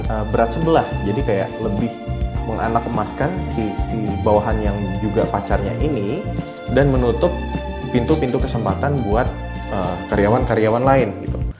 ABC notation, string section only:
X:1
M:4/4
L:1/8
Q:1/4=104
K:Bb
V:1 name="String section"
[A,Fd]8 | [DBf]8 | [Dcf]8 | [B,Gd]8 |
[Dcf]8 |]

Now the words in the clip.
uh, berat sebelah. Jadi kayak lebih menganak emaskan si si bawahan yang juga pacarnya ini dan menutup pintu-pintu kesempatan buat uh, karyawan-karyawan lain gitu.